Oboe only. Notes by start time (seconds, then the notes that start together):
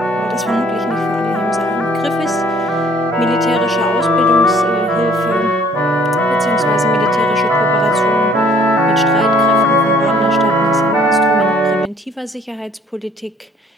0.01 F#4
0.46 E4
0.91 G4
1.36 E4
1.81 G4
2.25 E4
2.69 G4
3.12 E4
3.56 F#4
4.00 E4
4.44 F#4
4.88 E4
5.32 F#4
5.75 D4
6.18 F#4
6.62 D4
7.07 F#4
7.50 D4
7.93 F#4
8.34 E4
8.78 C#4
9.22 E4
9.65 C#4
10.07 E4
10.50 C#4
10.94 D4
11.41 F#4